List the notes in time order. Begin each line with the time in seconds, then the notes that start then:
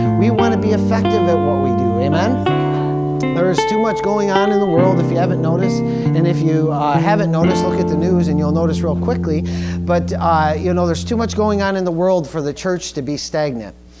Already playing: F3 A3 F4
0.05 A2
0.38 G2 G3 A#3 D4 G4
1.05 F4
2.12 D4
2.46 D3 C4 F#4
2.51 E4
3.23 C4
3.58 A4
4.35 G4
4.77 C3 E3 A#3 D4
5.63 A#3
6.05 D3
6.94 E3
7.42 F2 F3 A3
7.48 D4 A4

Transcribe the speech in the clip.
We want to be effective at what we do. Amen. There's too much going on in the world if you haven't noticed. And if you uh, haven't noticed, look at the news and you'll notice real quickly. But, uh, you know, there's too much going on in the world for the church to be stagnant.